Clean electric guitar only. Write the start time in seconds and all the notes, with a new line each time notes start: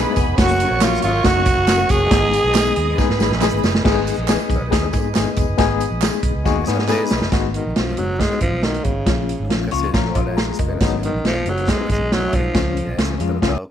Already playing: D#4 B4
0.17 B3 G#4
6.46 A#3 F#4
6.67 B3 G#4
6.89 D#4 B4
9.72 F4 C#5
9.94 C#4 A#4
10.15 G#3 F4
12.99 F3 C#4
13.21 G#3 F4
13.42 B3 G#4